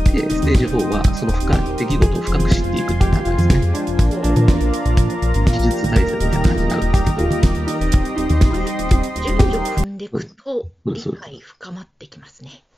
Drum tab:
HH |xxxxxxxxxxxxxxxx|xxxxxxxxxxxxxxxx|xxxxxxxxxxxxxxxx|xxxxxxxxxxxxxxxx|
SD |----o-------o---|----o-o-----o---|----o-------o---|----o-o-----o---|
T1 |---o-----------o|---o-----o-o----|---o-----------o|---o-----o-o----|
BD |o---o---o---o---|o---o---oo--o---|o---o---o---o---|o---o---oo--o---|

HH |xxxxxxxxxxxxxxxx|
SD |----o-------o---|
T1 |---o-----------o|
BD |o---o---o---o---|